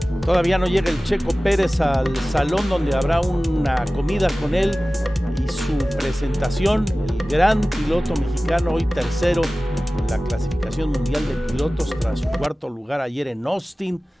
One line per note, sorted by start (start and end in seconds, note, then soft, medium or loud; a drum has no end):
0.00 1.28 F#1 loud
0.00 12.46 F#4 medium
0.00 12.46 G#4 medium
0.00 3.43 B4 loud
0.00 kick loud
0.00 closed hi-hat medium
0.23 kick loud
0.23 high bongo medium
0.34 cross-stick medium
0.34 low conga medium
0.44 closed hi-hat medium
0.44 high bongo medium
0.66 cross-stick medium
0.66 closed hi-hat medium
0.77 closed hi-hat soft
0.77 high bongo medium
0.87 snare loud
0.87 clap medium
0.87 closed hi-hat medium
0.99 high bongo soft
1.09 high conga medium
1.20 closed hi-hat medium
1.20 high conga medium
1.29 1.93 A1 medium
1.29 closed hi-hat medium
1.29 high bongo medium
1.51 open hi-hat medium
1.51 high bongo medium
1.63 cross-stick medium
1.73 kick loud
1.73 closed hi-hat medium
1.84 high bongo medium
1.84 high conga medium
1.94 2.36 F#1 loud
1.94 kick loud
2.05 cross-stick medium
2.05 high bongo soft
2.05 low conga loud
2.16 snare medium
2.16 closed hi-hat medium
2.37 3.21 A1 loud
2.37 kick medium
2.37 cross-stick medium
2.37 closed hi-hat soft
2.37 high bongo medium
2.49 closed hi-hat soft
2.59 snare loud
2.59 clap medium
2.59 closed hi-hat medium
2.59 high bongo soft
2.91 closed hi-hat soft
2.91 high bongo medium
2.91 low conga medium
3.02 closed hi-hat medium
3.13 kick medium
3.13 high bongo soft
3.23 3.43 F#1 medium
3.23 kick loud
3.23 open hi-hat medium
3.23 low conga medium
3.44 4.33 F#1 loud
3.44 6.86 A4 medium
3.44 kick loud
3.44 closed hi-hat medium
3.56 high bongo soft
3.66 kick loud
3.77 cross-stick medium
3.77 low conga medium
3.86 closed hi-hat medium
3.86 high bongo medium
4.08 cross-stick medium
4.08 closed hi-hat medium
4.08 high bongo medium
4.20 closed hi-hat soft
4.30 4.59 F1 loud
4.30 4.51 B4 medium
4.30 snare loud
4.30 clap medium
4.30 closed hi-hat medium
4.42 high bongo medium
4.51 5.12 C#5 medium
4.51 high conga medium
4.59 4.71 E1 loud
4.59 closed hi-hat soft
4.59 high bongo soft
4.59 high conga medium
4.73 5.36 A1 loud
4.73 closed hi-hat medium
4.94 open hi-hat medium
4.94 high bongo medium
5.06 cross-stick medium
5.16 kick loud
5.16 closed hi-hat medium
5.16 high bongo medium
5.27 high conga medium
5.37 6.64 F#1 loud
5.37 kick loud
5.48 cross-stick medium
5.48 high bongo medium
5.48 low conga medium
5.59 snare medium
5.59 closed hi-hat medium
5.69 high bongo soft
5.80 6.13 C#5 loud
5.80 kick medium
5.80 cross-stick medium
5.80 closed hi-hat medium
5.91 closed hi-hat medium
6.01 snare loud
6.01 clap medium
6.01 closed hi-hat medium
6.01 high bongo medium
6.23 high bongo medium
6.34 closed hi-hat medium
6.34 low conga medium
6.44 closed hi-hat medium
6.56 high bongo medium
6.66 6.86 F#1 loud
6.66 kick loud
6.66 open hi-hat loud
6.66 low conga medium
6.78 high bongo medium
6.87 8.14 F#1 loud
6.87 10.29 B4 loud
6.87 kick loud
6.87 closed hi-hat medium
7.09 kick loud
7.09 high bongo medium
7.19 cross-stick medium
7.19 low conga medium
7.30 closed hi-hat medium
7.30 high bongo medium
7.51 cross-stick medium
7.51 closed hi-hat medium
7.63 closed hi-hat medium
7.63 high bongo medium
7.73 snare loud
7.73 clap medium
7.73 closed hi-hat medium
7.84 high bongo medium
7.94 high conga medium
8.05 closed hi-hat medium
8.05 high conga medium
8.16 8.78 A1 loud
8.16 closed hi-hat medium
8.16 high bongo medium
8.36 open hi-hat loud
8.36 high bongo medium
8.48 cross-stick medium
8.59 kick loud
8.59 closed hi-hat medium
8.69 high bongo medium
8.69 high conga medium
8.80 9.21 A1 loud
8.80 kick loud
8.91 cross-stick medium
8.91 high bongo medium
8.91 low conga medium
9.01 snare medium
9.01 closed hi-hat medium
9.23 10.28 F#1 loud
9.23 kick medium
9.23 cross-stick medium
9.23 closed hi-hat medium
9.23 high bongo medium
9.34 closed hi-hat medium
9.44 snare loud
9.44 clap medium
9.44 closed hi-hat medium
9.44 high bongo medium
9.77 closed hi-hat medium
9.77 high bongo medium
9.77 high conga medium
9.77 low conga medium
9.87 closed hi-hat medium
9.98 kick medium
9.98 high bongo medium
10.09 kick loud
10.09 open hi-hat loud
10.09 low conga medium
10.30 11.57 F#1 medium
10.30 12.46 A4 medium
10.30 kick loud
10.30 closed hi-hat medium
10.41 high bongo medium
10.51 kick loud
10.62 cross-stick medium
10.62 low conga loud
10.72 closed hi-hat medium
10.72 high bongo medium
10.94 cross-stick soft
10.94 closed hi-hat medium
10.94 high bongo medium
11.06 closed hi-hat medium
11.16 11.48 B4 medium
11.16 snare loud
11.16 clap medium
11.16 closed hi-hat medium
11.27 high bongo medium
11.37 high conga medium
11.49 closed hi-hat medium
11.49 high bongo medium
11.49 high conga medium
11.59 12.21 A1 loud
11.59 closed hi-hat medium
11.79 open hi-hat loud
11.79 high bongo medium
11.91 cross-stick medium
12.01 kick loud
12.01 closed hi-hat medium
12.01 high bongo medium
12.12 high conga medium
12.23 12.46 F#1 loud
12.23 12.46 E5 loud
12.23 kick loud
12.33 cross-stick medium
12.33 high bongo medium
12.33 low conga loud